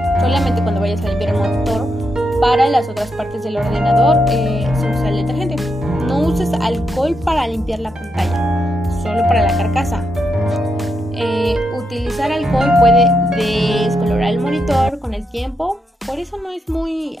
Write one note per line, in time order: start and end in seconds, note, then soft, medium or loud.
0.00 0.14 F2 soft
0.00 0.17 G#3 soft
0.00 0.21 C4 soft
0.00 0.26 D4 soft
0.00 1.46 F5 medium
0.00 3.09 G#5 medium
0.15 1.38 F2 soft
0.15 1.29 G#3 soft
0.22 1.38 C4 soft
0.27 1.44 D4 soft
0.32 2.51 C5 medium
1.07 1.47 D5 medium
1.26 3.68 G#2 medium
1.26 3.70 G#3 soft
1.34 3.65 A#3 soft
1.39 5.29 C4 soft
1.44 4.44 D#5 medium
2.16 6.06 A#4 medium
2.53 4.82 C5 medium
3.12 3.77 G#4 medium
3.57 4.63 C2 soft
3.57 4.68 G3 soft
3.66 4.73 A#3 soft
3.70 4.78 D#4 soft
3.75 4.99 F5 medium
4.46 8.35 D#5 medium
4.64 5.92 C2 soft
4.69 8.29 G3 soft
4.74 5.90 A#3 soft
4.79 5.93 D#4 soft
4.79 6.02 C5 medium
5.59 6.27 G#4 medium
5.81 8.28 D#2 soft
5.87 9.77 F3 soft
5.91 8.33 A#3 soft
5.91 8.34 D#4 soft
6.00 8.37 G4 soft
7.95 8.36 G5 medium
8.14 9.23 F2 soft
8.19 9.27 G#3 soft
8.24 9.31 D4 soft
8.33 12.23 G#5 medium
9.06 10.55 F5 medium
9.24 10.45 F2 soft
9.24 10.36 G#3 soft
9.32 10.49 D4 soft
9.42 11.55 C5 medium
10.16 10.55 D5 medium
10.33 12.53 G#2 soft
10.37 12.50 G#3 soft
10.37 12.57 A#3 soft
10.46 12.55 C4 soft
10.51 12.23 D#5 medium
11.21 12.62 A#4 medium
11.56 14.45 C5 medium
12.06 13.70 G#4 medium
12.24 12.62 D#5 medium
12.43 13.52 C#2 medium
12.48 13.57 F3 soft
12.48 13.61 G#3 soft
12.57 13.66 C4 soft
12.57 14.90 F5 medium
13.32 14.90 C#5 medium
13.53 14.83 C#2 soft
13.58 14.73 F3 soft
13.62 14.77 G#3 soft
13.67 14.81 C4 soft
13.67 14.90 G#4 medium
14.46 14.90 C5 medium
14.69 14.90 F2 soft
14.74 14.90 F3 soft
14.78 14.90 G#3 soft
14.83 14.90 C4 soft